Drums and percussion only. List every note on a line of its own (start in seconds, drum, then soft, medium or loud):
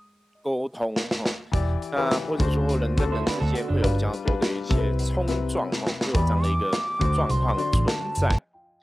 0.96 snare medium
1.11 snare medium
1.26 snare medium
1.54 kick medium
1.54 closed hi-hat medium
1.82 closed hi-hat medium
2.11 snare loud
2.11 closed hi-hat medium
2.40 kick medium
2.40 closed hi-hat medium
2.69 closed hi-hat medium
2.97 kick medium
2.97 closed hi-hat medium
3.27 snare medium
3.27 closed hi-hat medium
3.55 closed hi-hat medium
3.84 kick medium
3.84 closed hi-hat medium
4.14 closed hi-hat medium
4.28 kick medium
4.42 snare medium
4.42 closed hi-hat medium
4.71 kick medium
4.71 closed hi-hat medium
4.99 closed hi-hat medium
5.28 snare soft
5.28 closed hi-hat medium
5.72 snare medium
5.87 snare medium
6.01 snare medium
6.15 kick medium
6.15 closed hi-hat medium
6.44 closed hi-hat medium
6.72 snare medium
6.72 closed hi-hat medium
7.01 kick medium
7.01 closed hi-hat medium
7.30 closed hi-hat medium
7.58 closed hi-hat medium
7.73 kick medium
7.88 snare medium
7.88 closed hi-hat medium
8.15 closed hi-hat medium
8.30 kick medium
8.30 snare soft